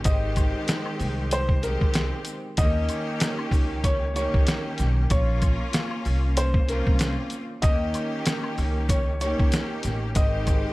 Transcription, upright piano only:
0, 0, Header, 1, 2, 480
1, 0, Start_track
1, 0, Tempo, 631579
1, 40, Time_signature, 4, 2, 24, 8
1, 8153, End_track
2, 0, Start_track
2, 0, Title_t, "Upright piano"
2, 0, Program_c, 0, 0
2, 40, Note_on_c, 0, 75, 86
2, 623, Note_off_c, 0, 75, 0
2, 1008, Note_on_c, 0, 72, 97
2, 1220, Note_off_c, 0, 72, 0
2, 1241, Note_on_c, 0, 70, 84
2, 1592, Note_off_c, 0, 70, 0
2, 1961, Note_on_c, 0, 75, 102
2, 2543, Note_off_c, 0, 75, 0
2, 2923, Note_on_c, 0, 73, 90
2, 3137, Note_off_c, 0, 73, 0
2, 3163, Note_on_c, 0, 73, 85
2, 3512, Note_off_c, 0, 73, 0
2, 3885, Note_on_c, 0, 73, 97
2, 4465, Note_off_c, 0, 73, 0
2, 4844, Note_on_c, 0, 72, 93
2, 5058, Note_off_c, 0, 72, 0
2, 5084, Note_on_c, 0, 70, 83
2, 5433, Note_off_c, 0, 70, 0
2, 5791, Note_on_c, 0, 75, 106
2, 6379, Note_off_c, 0, 75, 0
2, 6763, Note_on_c, 0, 73, 85
2, 6977, Note_off_c, 0, 73, 0
2, 7001, Note_on_c, 0, 73, 85
2, 7351, Note_off_c, 0, 73, 0
2, 7721, Note_on_c, 0, 75, 89
2, 8153, Note_off_c, 0, 75, 0
2, 8153, End_track
0, 0, End_of_file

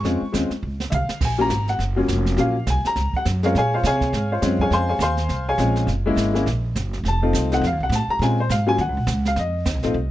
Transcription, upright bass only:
0, 0, Header, 1, 3, 480
1, 0, Start_track
1, 0, Key_signature, -5, "minor"
1, 0, Tempo, 291545
1, 76, Time_signature, 4, 2, 24, 8
1, 16639, End_track
2, 0, Start_track
2, 0, Title_t, "Upright bass"
2, 0, Program_c, 0, 32
2, 58, Note_on_c, 0, 41, 74
2, 332, Note_off_c, 0, 41, 0
2, 554, Note_on_c, 0, 39, 86
2, 813, Note_off_c, 0, 39, 0
2, 1031, Note_on_c, 0, 37, 79
2, 1501, Note_off_c, 0, 37, 0
2, 1510, Note_on_c, 0, 36, 89
2, 1776, Note_off_c, 0, 36, 0
2, 1984, Note_on_c, 0, 34, 75
2, 2458, Note_off_c, 0, 34, 0
2, 2465, Note_on_c, 0, 32, 88
2, 2931, Note_off_c, 0, 32, 0
2, 2941, Note_on_c, 0, 30, 78
2, 3418, Note_off_c, 0, 30, 0
2, 3430, Note_on_c, 0, 29, 91
2, 3886, Note_off_c, 0, 29, 0
2, 3895, Note_on_c, 0, 34, 81
2, 4375, Note_off_c, 0, 34, 0
2, 4389, Note_on_c, 0, 36, 88
2, 4662, Note_off_c, 0, 36, 0
2, 4869, Note_on_c, 0, 37, 90
2, 5143, Note_off_c, 0, 37, 0
2, 5358, Note_on_c, 0, 42, 97
2, 5828, Note_off_c, 0, 42, 0
2, 5842, Note_on_c, 0, 46, 75
2, 6303, Note_off_c, 0, 46, 0
2, 6313, Note_on_c, 0, 48, 98
2, 6785, Note_off_c, 0, 48, 0
2, 6794, Note_on_c, 0, 44, 83
2, 7266, Note_off_c, 0, 44, 0
2, 7277, Note_on_c, 0, 42, 95
2, 7737, Note_off_c, 0, 42, 0
2, 7746, Note_on_c, 0, 41, 82
2, 8204, Note_off_c, 0, 41, 0
2, 8213, Note_on_c, 0, 39, 95
2, 8695, Note_off_c, 0, 39, 0
2, 8711, Note_on_c, 0, 36, 81
2, 9174, Note_off_c, 0, 36, 0
2, 9184, Note_on_c, 0, 34, 93
2, 9649, Note_off_c, 0, 34, 0
2, 9659, Note_on_c, 0, 30, 76
2, 10138, Note_off_c, 0, 30, 0
2, 10146, Note_on_c, 0, 32, 85
2, 10621, Note_off_c, 0, 32, 0
2, 10638, Note_on_c, 0, 34, 82
2, 11107, Note_off_c, 0, 34, 0
2, 11121, Note_on_c, 0, 30, 96
2, 11572, Note_off_c, 0, 30, 0
2, 11582, Note_on_c, 0, 29, 79
2, 12059, Note_off_c, 0, 29, 0
2, 12070, Note_on_c, 0, 36, 97
2, 12526, Note_off_c, 0, 36, 0
2, 12536, Note_on_c, 0, 41, 92
2, 12712, Note_off_c, 0, 41, 0
2, 12712, Note_on_c, 0, 39, 60
2, 12837, Note_off_c, 0, 39, 0
2, 12847, Note_on_c, 0, 36, 72
2, 12987, Note_off_c, 0, 36, 0
2, 12997, Note_on_c, 0, 45, 94
2, 13284, Note_off_c, 0, 45, 0
2, 13486, Note_on_c, 0, 46, 83
2, 13969, Note_off_c, 0, 46, 0
2, 13985, Note_on_c, 0, 44, 91
2, 14449, Note_off_c, 0, 44, 0
2, 14459, Note_on_c, 0, 39, 89
2, 14628, Note_off_c, 0, 39, 0
2, 14628, Note_on_c, 0, 37, 56
2, 14758, Note_off_c, 0, 37, 0
2, 14768, Note_on_c, 0, 34, 67
2, 14920, Note_off_c, 0, 34, 0
2, 14930, Note_on_c, 0, 37, 107
2, 15402, Note_off_c, 0, 37, 0
2, 15412, Note_on_c, 0, 41, 90
2, 15885, Note_off_c, 0, 41, 0
2, 15895, Note_on_c, 0, 39, 92
2, 16043, Note_off_c, 0, 39, 0
2, 16043, Note_on_c, 0, 36, 62
2, 16203, Note_off_c, 0, 36, 0
2, 16213, Note_on_c, 0, 33, 67
2, 16358, Note_off_c, 0, 33, 0
2, 16368, Note_on_c, 0, 36, 86
2, 16639, Note_off_c, 0, 36, 0
2, 16639, End_track
3, 0, Start_track
3, 0, Title_t, "Muted upright bass strokes"
3, 354, Note_on_c, 9, 29, 36
3, 518, Note_off_c, 9, 29, 0
3, 823, Note_on_c, 9, 29, 36
3, 988, Note_off_c, 9, 29, 0
3, 1786, Note_on_c, 9, 29, 38
3, 1950, Note_off_c, 9, 29, 0
3, 4678, Note_on_c, 9, 29, 39
3, 4843, Note_off_c, 9, 29, 0
3, 5155, Note_on_c, 9, 29, 39
3, 5319, Note_off_c, 9, 29, 0
3, 13306, Note_on_c, 9, 29, 41
3, 13470, Note_off_c, 9, 29, 0
3, 16639, End_track
0, 0, End_of_file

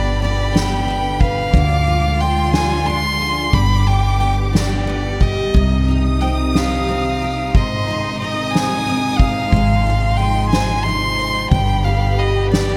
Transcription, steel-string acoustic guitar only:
0, 0, Header, 1, 2, 480
1, 0, Start_track
1, 0, Tempo, 665188
1, 1111, Time_signature, 6, 3, 24, 8
1, 9210, End_track
2, 0, Start_track
2, 0, Title_t, "Steel-string acoustic guitar"
2, 0, Program_c, 0, 25
2, 0, Note_on_c, 0, 43, 74
2, 0, Note_on_c, 0, 62, 57
2, 159, Note_on_c, 0, 59, 58
2, 393, Note_on_c, 0, 71, 68
2, 626, Note_off_c, 0, 59, 0
2, 635, Note_on_c, 0, 59, 62
2, 872, Note_off_c, 0, 71, 0
2, 879, Note_on_c, 0, 71, 63
2, 1113, Note_off_c, 0, 43, 0
2, 1115, Note_on_c, 0, 50, 79
2, 1159, Note_off_c, 0, 59, 0
2, 1161, Note_off_c, 0, 71, 0
2, 1347, Note_off_c, 0, 62, 0
2, 1350, Note_on_c, 0, 65, 60
2, 1590, Note_on_c, 0, 62, 57
2, 1827, Note_on_c, 0, 68, 58
2, 2069, Note_off_c, 0, 62, 0
2, 2072, Note_on_c, 0, 62, 59
2, 2294, Note_off_c, 0, 68, 0
2, 2303, Note_on_c, 0, 68, 62
2, 2548, Note_on_c, 0, 43, 79
2, 2596, Note_off_c, 0, 68, 0
2, 2600, Note_off_c, 0, 65, 0
2, 2601, Note_off_c, 0, 62, 0
2, 2792, Note_on_c, 0, 62, 51
2, 3035, Note_on_c, 0, 59, 50
2, 3270, Note_on_c, 0, 67, 59
2, 3507, Note_off_c, 0, 59, 0
2, 3516, Note_on_c, 0, 59, 59
2, 3641, Note_off_c, 0, 50, 0
2, 3752, Note_off_c, 0, 67, 0
2, 3755, Note_on_c, 0, 67, 60
2, 3997, Note_on_c, 0, 48, 71
2, 3998, Note_off_c, 0, 43, 0
2, 4046, Note_off_c, 0, 67, 0
2, 4047, Note_off_c, 0, 59, 0
2, 4048, Note_off_c, 0, 62, 0
2, 4245, Note_on_c, 0, 63, 58
2, 4487, Note_on_c, 0, 60, 54
2, 4732, Note_on_c, 0, 67, 62
2, 4965, Note_off_c, 0, 60, 0
2, 4968, Note_on_c, 0, 60, 62
2, 5201, Note_off_c, 0, 67, 0
2, 5209, Note_on_c, 0, 67, 63
2, 5440, Note_off_c, 0, 48, 0
2, 5447, Note_on_c, 0, 44, 77
2, 5493, Note_off_c, 0, 67, 0
2, 5684, Note_off_c, 0, 63, 0
2, 5687, Note_on_c, 0, 63, 57
2, 5926, Note_off_c, 0, 60, 0
2, 5929, Note_on_c, 0, 60, 54
2, 6165, Note_on_c, 0, 68, 67
2, 6397, Note_off_c, 0, 60, 0
2, 6400, Note_on_c, 0, 60, 65
2, 6637, Note_off_c, 0, 68, 0
2, 6640, Note_on_c, 0, 68, 66
2, 6873, Note_off_c, 0, 44, 0
2, 6881, Note_on_c, 0, 56, 82
2, 6922, Note_off_c, 0, 60, 0
2, 6922, Note_off_c, 0, 63, 0
2, 6922, Note_off_c, 0, 68, 0
2, 7120, Note_on_c, 0, 65, 59
2, 7354, Note_on_c, 0, 63, 54
2, 7594, Note_on_c, 0, 72, 64
2, 7825, Note_off_c, 0, 63, 0
2, 7834, Note_on_c, 0, 63, 58
2, 8063, Note_off_c, 0, 72, 0
2, 8072, Note_on_c, 0, 72, 66
2, 8309, Note_on_c, 0, 43, 71
2, 8311, Note_off_c, 0, 56, 0
2, 8357, Note_off_c, 0, 72, 0
2, 8358, Note_off_c, 0, 63, 0
2, 8359, Note_off_c, 0, 65, 0
2, 8552, Note_on_c, 0, 67, 60
2, 9030, Note_on_c, 0, 71, 61
2, 9210, Note_off_c, 0, 43, 0
2, 9210, Note_off_c, 0, 67, 0
2, 9210, Note_off_c, 0, 71, 0
2, 9210, End_track
0, 0, End_of_file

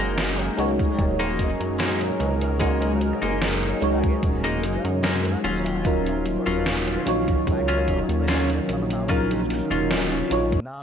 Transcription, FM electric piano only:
0, 0, Header, 1, 2, 480
1, 0, Start_track
1, 0, Key_signature, 6, "major"
1, 0, Tempo, 810811
1, 1544, Time_signature, 4, 2, 24, 8
1, 6276, End_track
2, 0, Start_track
2, 0, Title_t, "FM electric piano"
2, 0, Program_c, 0, 5
2, 0, Control_c, 0, 64, 127
2, 0, Note_on_c, 0, 56, 83
2, 0, Note_on_c, 0, 61, 79
2, 0, Note_on_c, 0, 63, 78
2, 0, Note_on_c, 0, 66, 77
2, 0, Note_on_c, 0, 70, 94
2, 312, Note_off_c, 0, 56, 0
2, 315, Note_off_c, 0, 61, 0
2, 317, Note_off_c, 0, 63, 0
2, 319, Note_off_c, 0, 66, 0
2, 321, Note_off_c, 0, 70, 0
2, 335, Note_on_c, 0, 56, 93
2, 340, Note_on_c, 0, 61, 87
2, 343, Note_on_c, 0, 63, 85
2, 348, Note_on_c, 0, 66, 84
2, 353, Note_on_c, 0, 73, 105
2, 1512, Note_off_c, 0, 56, 0
2, 1515, Note_off_c, 0, 61, 0
2, 1516, Note_off_c, 0, 63, 0
2, 1519, Note_off_c, 0, 66, 0
2, 1521, Note_off_c, 0, 73, 0
2, 1535, Note_on_c, 0, 56, 87
2, 1540, Note_on_c, 0, 61, 78
2, 1544, Note_on_c, 0, 63, 79
2, 1549, Note_on_c, 0, 66, 81
2, 1553, Note_on_c, 0, 70, 97
2, 2232, Note_off_c, 0, 56, 0
2, 2235, Note_off_c, 0, 61, 0
2, 2237, Note_off_c, 0, 63, 0
2, 2239, Note_off_c, 0, 66, 0
2, 2241, Note_off_c, 0, 70, 0
2, 2254, Note_on_c, 0, 56, 93
2, 2258, Note_on_c, 0, 61, 85
2, 2263, Note_on_c, 0, 63, 84
2, 2267, Note_on_c, 0, 66, 88
2, 2271, Note_on_c, 0, 73, 101
2, 3205, Note_off_c, 0, 56, 0
2, 3207, Note_off_c, 0, 61, 0
2, 3210, Note_off_c, 0, 63, 0
2, 3212, Note_off_c, 0, 66, 0
2, 3214, Note_off_c, 0, 73, 0
2, 3231, Control_c, 0, 64, 0
2, 3323, Control_c, 0, 64, 127
2, 3454, Note_on_c, 0, 54, 88
2, 3458, Note_on_c, 0, 61, 80
2, 3463, Note_on_c, 0, 63, 80
2, 3466, Note_on_c, 0, 65, 77
2, 3472, Note_on_c, 0, 70, 95
2, 4152, Note_off_c, 0, 54, 0
2, 4154, Note_off_c, 0, 61, 0
2, 4156, Note_off_c, 0, 63, 0
2, 4158, Note_off_c, 0, 65, 0
2, 4161, Note_off_c, 0, 70, 0
2, 4176, Note_on_c, 0, 54, 93
2, 4180, Note_on_c, 0, 61, 86
2, 4185, Note_on_c, 0, 63, 86
2, 4188, Note_on_c, 0, 65, 85
2, 4193, Note_on_c, 0, 73, 104
2, 5353, Note_off_c, 0, 54, 0
2, 5355, Note_off_c, 0, 61, 0
2, 5357, Note_off_c, 0, 63, 0
2, 5359, Note_off_c, 0, 65, 0
2, 5361, Note_off_c, 0, 73, 0
2, 5375, Note_on_c, 0, 54, 88
2, 5379, Note_on_c, 0, 61, 78
2, 5384, Note_on_c, 0, 63, 80
2, 5388, Note_on_c, 0, 65, 78
2, 5392, Note_on_c, 0, 70, 97
2, 6072, Note_off_c, 0, 54, 0
2, 6074, Note_off_c, 0, 61, 0
2, 6077, Note_off_c, 0, 63, 0
2, 6079, Note_off_c, 0, 65, 0
2, 6081, Note_off_c, 0, 70, 0
2, 6093, Note_on_c, 0, 54, 92
2, 6098, Note_on_c, 0, 61, 85
2, 6103, Note_on_c, 0, 63, 89
2, 6107, Note_on_c, 0, 65, 88
2, 6111, Note_on_c, 0, 73, 104
2, 6276, Note_off_c, 0, 54, 0
2, 6276, Note_off_c, 0, 61, 0
2, 6276, Note_off_c, 0, 63, 0
2, 6276, Note_off_c, 0, 65, 0
2, 6276, Note_off_c, 0, 73, 0
2, 6276, End_track
0, 0, End_of_file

